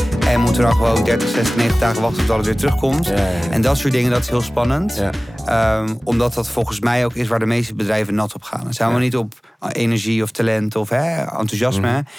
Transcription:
Already playing: B3 B4
0.11 F#3 A3 B3 D4 A4, high bongo, high conga, low conga, maracas, shaker
0.22 B4, kick, snare, shaker, maracas
0.35 B1 B5, maracas
0.47 F#3 A3 B3 D4 B4 C#5, open hi-hat, high bongo, low conga, shaker, maracas
0.61 maracas, shaker
0.71 B5, kick, high bongo, shaker, maracas
0.85 B1 F#3 A3 B3 D4 A4, snare, high conga, maracas
0.95 E2 F#3 A3 B3 D4 B4 C#5, open hi-hat, maracas, shaker
1.09 F#3 A3 B3 D4 G#4 B4, low conga, maracas, shaker
1.21 B4, snare, maracas, shaker
1.33 F#3 A3 B3 D4 B4, snare, maracas
1.45 snare, open hi-hat, high conga, maracas, shaker
1.59 snare, high bongo, maracas, shaker
1.69 F#1 E3 F#3 A3 C#4 F#4, kick, crash
1.84 F#4
1.94 F#4, open hi-hat
2.07 E3 F#3 A3 C#4 F#4, high conga
2.19 F#4, kick, snare
2.32 F#1 F#5
2.43 E3 F#3 A3 C#4 G#4, open hi-hat
2.68 F#1 F#5, kick
2.81 E3 F#3 A3 C#4 F#4, high conga
2.92 C#2 F#4, open hi-hat
3.06 F#1 F#4
3.17 E3 F#3 A3 C#4 F#4 G#4, kick, snare
3.31 C#2
3.41 E2 E3 F#3 A3 C#4 E4, open hi-hat, high conga
3.56 low conga
3.66 D2 D3 F#3 A3 D4 F#4 C#5, kick
3.79 D4
3.90 D4, open hi-hat
4.04 D3 F#3 A3 C#4 F#4, high conga, low conga
4.15 D4, kick, snare
4.28 D2 D5
4.39 D3 F#3 A3 E4 A4, open hi-hat
4.64 D5, kick
4.77 D2 D3 F#3 A3 C#4 F#4, high conga
4.89 D4, open hi-hat
5.02 D4, low conga
5.13 A1 D3 F#3 A3 C#4 D4 A4, kick, snare
5.27 A1
5.37 C#2 E3 G#3 B3 C#4 F#4, open hi-hat, high conga
5.62 C#2 E3 G#3 B3 C#4 G#4, kick
5.88 open hi-hat
6.00 E3 G#3 B3 C#4 G#4, high conga
6.12 kick, snare
6.26 C#2
6.36 E3 G#3 B3 C#4 B4, open hi-hat
6.61 C#2, kick
6.74 E3 G#3 B3 C#4 G#4, high conga
6.86 G#2, open hi-hat
7.00 C#2
7.10 E3 G#3 B3 C#4 B4, kick, snare
7.24 G#2
7.35 B2 E3 G#3 B3 C#4 F#4, open hi-hat, high conga
7.49 low conga
7.59 B1 F#3 A3 B3 D4 A4, kick
7.84 kick, open hi-hat
7.98 F#3 A3 B3 D4 A4, high conga, low conga
8.09 kick, snare
8.23 B1
8.33 F#3 A3 B3 D4 B4, open hi-hat
8.58 kick
8.72 B1 A3 B3 D4, high conga
8.83 open hi-hat
8.97 low conga
9.08 A3 B3 D4, kick, snare
9.31 B2 A3 B3 D4, open hi-hat, high conga
9.46 B2

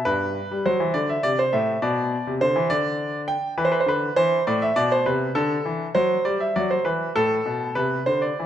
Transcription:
0.05 G2 B4
0.51 G3
0.66 F#3 C5
0.80 E3
0.94 D3 D5
1.09 E5
1.23 C3 D5
1.39 C5
1.53 A2 E5
1.82 B2 D5
2.27 C3
2.41 D3 C5
2.56 E3
2.70 D3 D5
3.28 G5
3.58 E3 B4
3.65 C5
3.72 B4
3.80 C5
3.86 D3 B4
4.16 E3 C5
4.47 A2 D5
4.62 E5
4.76 B2 D5
4.92 C5
5.06 C3 B4
5.35 D3 A4
5.66 E3
5.95 F#3 C5
6.25 G3 D5
6.40 E5
6.56 F#3 D5
6.71 C5
6.85 E3 B4
7.16 A2 A4
7.46 B2
7.75 C3 B4
8.06 D3 C5
8.22 D5
8.40 E3

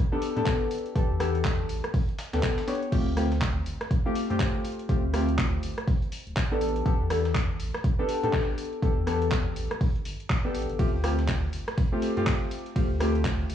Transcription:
0.12 B3 D4 G4 A4
0.22 closed hi-hat, open hi-hat
0.36 A2 B3 D4 G4 A4, closed hi-hat
0.46 kick, snare, clap, closed hi-hat
0.61 A1
0.71 closed hi-hat, open hi-hat
0.78 closed hi-hat
0.86 closed hi-hat
0.95 A1 B3 D4 G4 A4, kick, closed hi-hat
1.10 E2
1.19 B3 D4 G4 A4, cross-stick, closed hi-hat, open hi-hat
1.35 closed hi-hat
1.45 kick, snare, clap, closed hi-hat
1.69 A1, closed hi-hat, open hi-hat
1.84 cross-stick, closed hi-hat
1.94 kick, closed hi-hat, open hi-hat
2.09 closed hi-hat
2.19 snare, closed hi-hat, open hi-hat
2.33 D2 B3 D4 G4 A4, snare, closed hi-hat
2.43 kick, snare, clap, closed hi-hat
2.58 snare, closed hi-hat
2.67 B3 D4 G4 C#5, snare, closed hi-hat, open hi-hat
2.75 closed hi-hat
2.83 closed hi-hat
2.92 G1 A3 C4 F4 G4, kick, closed hi-hat, crash
3.07 D2
3.17 A3 C4 F4 G4, cross-stick, closed hi-hat, open hi-hat
3.32 snare, closed hi-hat
3.41 kick, snare, clap, closed hi-hat
3.66 G1, closed hi-hat, open hi-hat
3.81 cross-stick, snare, closed hi-hat
3.91 kick, closed hi-hat
4.05 A3 C4 F4 G4
4.15 closed hi-hat, open hi-hat
4.30 G2 A3 C4 F4 G4, closed hi-hat
4.40 kick, snare, clap, closed hi-hat
4.55 G1
4.64 closed hi-hat, open hi-hat
4.72 closed hi-hat
4.79 closed hi-hat
4.89 G1 A3 C4 F4 G4, kick, closed hi-hat
5.04 D2
5.13 A3 C4 F4 G4, cross-stick, closed hi-hat, open hi-hat
5.28 closed hi-hat
5.38 kick, snare, clap, closed hi-hat
5.63 G1, closed hi-hat, open hi-hat
5.78 cross-stick, closed hi-hat
5.87 kick, closed hi-hat, open hi-hat
6.02 closed hi-hat
6.12 closed hi-hat, open hi-hat
6.27 D1, closed hi-hat
6.37 kick, snare, clap, closed hi-hat
6.51 A1 B3 D4 G4 A4
6.61 closed hi-hat, open hi-hat
6.69 closed hi-hat
6.76 closed hi-hat
6.85 A1 B3 D4 G4 A4, kick, closed hi-hat
7.01 E2
7.10 B3 D4 G4 A4, cross-stick, closed hi-hat, open hi-hat
7.25 snare, closed hi-hat
7.35 kick, snare, clap, closed hi-hat
7.60 A1, closed hi-hat, open hi-hat
7.74 cross-stick, snare, closed hi-hat
7.84 kick, closed hi-hat
7.99 B3 D4 G4 A4
8.09 closed hi-hat, open hi-hat
8.23 A2 B3 D4 G4 A4, closed hi-hat
8.33 kick, snare, clap, closed hi-hat
8.48 A1
8.58 closed hi-hat, open hi-hat
8.65 closed hi-hat
8.73 closed hi-hat
8.82 A1 B3 D4 G4 A4, kick, closed hi-hat
8.97 E2
9.07 B3 D4 G4 A4, cross-stick, closed hi-hat, open hi-hat
9.22 closed hi-hat
9.32 kick, snare, clap, closed hi-hat
9.56 A1, closed hi-hat, open hi-hat
9.71 cross-stick, closed hi-hat
9.81 kick, closed hi-hat, open hi-hat
9.96 closed hi-hat
10.05 G1, closed hi-hat, open hi-hat
10.20 closed hi-hat
10.30 kick, snare, clap, closed hi-hat
10.45 B3 D4 G4 A4
10.55 A1, closed hi-hat, open hi-hat
10.62 closed hi-hat
10.69 G1, closed hi-hat
10.79 G1 A3 C4 F4 G4, kick, closed hi-hat, ride
10.94 D2
11.04 A3 C4 F4 G4, cross-stick, closed hi-hat, open hi-hat
11.19 snare, closed hi-hat
11.28 kick, snare, clap, closed hi-hat, ride
11.53 G1, closed hi-hat, open hi-hat
11.68 cross-stick, snare, closed hi-hat
11.78 kick, closed hi-hat, ride
11.92 A3 C4 F4 G4
12.02 closed hi-hat, open hi-hat
12.16 G2 A3 C4 F4 G4, closed hi-hat
12.27 kick, snare, clap, closed hi-hat, ride
12.41 G1
12.51 closed hi-hat, open hi-hat
12.59 closed hi-hat
12.66 closed hi-hat
12.76 G1 A3 C4 F4 G4, kick, closed hi-hat, ride
12.91 D2
13.00 A3 C4 F4 G4, cross-stick, closed hi-hat, open hi-hat
13.15 closed hi-hat
13.25 kick, snare, clap, closed hi-hat, ride
13.50 G1, closed hi-hat, open hi-hat

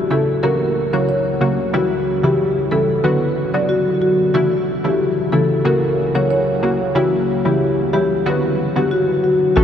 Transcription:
Already playing: C#3 E3 A3 E4
0.10 C#3 E3 A3 E4 A4
0.43 C#3 F#3 A#3 F#4 A#4
0.93 C#3 F#3 A#3 F#4 C#5
1.09 C#5
1.41 C#3 F#3 A#3 F#4
1.73 C#3 E3 G3 E4 F#4
2.23 C#3 E3 G3 E4 G4
2.71 C#3 E3 G3 E4 A4
3.04 D3 F#3 B3 F#4 B4
3.54 D3 F#3 B3 F#4 D5
3.69 F#4
4.02 F#4
4.34 C#3 E3 A3 E4 F#4
4.84 C#3 E3 A3 E4 G4
5.32 C#3 E3 A3 E4 A4
5.65 C#3 F#3 A#3 F#4 A#4
6.15 C#3 F#3 A#3 F#4 C#5
6.30 C#5
6.63 C#3 F#3 A#3 F#4
6.95 C#3 E3 G3 E4 F#4
7.45 C#3 E3 G3 E4 G4
7.93 C#3 E3 G3 E4 G4
8.26 D3 F#3 B3 F#4 B4
8.76 D3 F#3 B3 F#4 G4
8.91 F#4
9.24 F#4
9.56 A1 E3 A3 C#4 F#4 A4

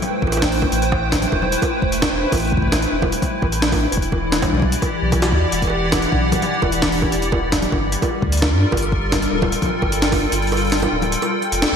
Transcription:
Already playing: A3 E4 B4 G5
0.01 C5, closed hi-hat, low conga
0.22 A1, kick, high bongo
0.27 high bongo
0.32 closed hi-hat, high bongo
0.37 high bongo
0.42 kick, snare, closed hi-hat
0.52 open hi-hat
0.62 kick, high bongo
0.72 A1, closed hi-hat
0.82 closed hi-hat
0.92 kick, high bongo
1.12 kick, snare, closed hi-hat
1.22 closed hi-hat, low conga
1.32 E1, kick, high bongo
1.42 low conga
1.52 closed hi-hat
1.62 kick, closed hi-hat, high bongo
1.82 E1, kick
1.92 closed hi-hat
2.02 kick, snare, closed hi-hat, high bongo
2.12 E1
2.32 A1, kick, closed hi-hat, high bongo
2.35 closed hi-hat
2.37 closed hi-hat
2.40 closed hi-hat
2.42 closed hi-hat
2.45 closed hi-hat
2.47 closed hi-hat
2.50 kick, closed hi-hat
2.57 kick
2.62 kick
2.67 kick
2.72 kick, snare, closed hi-hat, high bongo
2.82 closed hi-hat
2.92 E1
3.02 kick, high bongo, low conga
3.12 closed hi-hat
3.22 kick, closed hi-hat, low conga
3.42 A1, kick, high bongo
3.52 closed hi-hat
3.62 snare, closed hi-hat
3.72 kick, open hi-hat, high bongo
3.92 E1 E3, closed hi-hat
3.97 kick
4.02 closed hi-hat
4.08 D5
4.12 kick, high bongo
4.32 snare, closed hi-hat
4.42 kick, closed hi-hat, high bongo, low conga
4.45 low conga
4.47 low conga
4.50 low conga
4.52 B1, low conga
4.55 G4, low conga
4.57 low conga
4.60 low conga
4.62 kick, low conga
4.72 closed hi-hat
4.82 kick, closed hi-hat, high bongo
5.02 B1
5.12 kick, closed hi-hat, high bongo
5.22 snare, closed hi-hat
5.26 F#5
5.32 E2, kick
5.52 E1, closed hi-hat
5.62 kick, closed hi-hat, high bongo
5.65 high bongo
5.67 high bongo
5.70 high bongo
5.92 kick, snare, closed hi-hat, high bongo
6.02 closed hi-hat
6.12 B1, kick
6.32 kick, closed hi-hat, high bongo, low conga
6.42 closed hi-hat, low conga
6.62 E1, kick, high bongo
6.72 closed hi-hat
6.82 kick, snare, closed hi-hat
6.92 open hi-hat
7.02 kick, high bongo
7.12 E1, closed hi-hat
7.22 closed hi-hat
7.32 kick, high bongo
7.52 kick, snare, closed hi-hat
7.62 closed hi-hat, low conga
7.72 G1, kick, high bongo
7.92 G3, closed hi-hat
8.02 kick, closed hi-hat, high bongo
8.16 F4
8.22 D2 A#4, kick
8.32 closed hi-hat
8.37 closed hi-hat
8.42 kick, snare, high bongo
8.50 G2 A4
8.72 G1, kick, high bongo
8.77 closed hi-hat
8.82 closed hi-hat
8.92 kick
9.12 kick, snare, closed hi-hat, high bongo
9.22 closed hi-hat
9.32 D1
9.42 kick, high bongo, low conga
9.48 G5
9.52 closed hi-hat
9.62 kick, closed hi-hat, low conga
9.66 low conga
9.69 low conga
9.82 G1, kick, high bongo
9.92 closed hi-hat
10.02 snare, closed hi-hat
10.12 kick, open hi-hat, high bongo
10.32 G1, closed hi-hat
10.42 open hi-hat
10.47 open hi-hat
10.52 open hi-hat, high bongo
10.57 open hi-hat
10.62 closed hi-hat
10.65 closed hi-hat
10.67 closed hi-hat
10.70 snare, closed hi-hat
10.72 closed hi-hat
10.75 closed hi-hat
10.77 closed hi-hat
10.80 closed hi-hat
10.82 closed hi-hat, high bongo, low conga
10.92 D1
11.02 closed hi-hat, low conga
11.12 closed hi-hat
11.22 closed hi-hat, high bongo
11.42 closed hi-hat
11.52 F1, closed hi-hat
11.62 snare, closed hi-hat

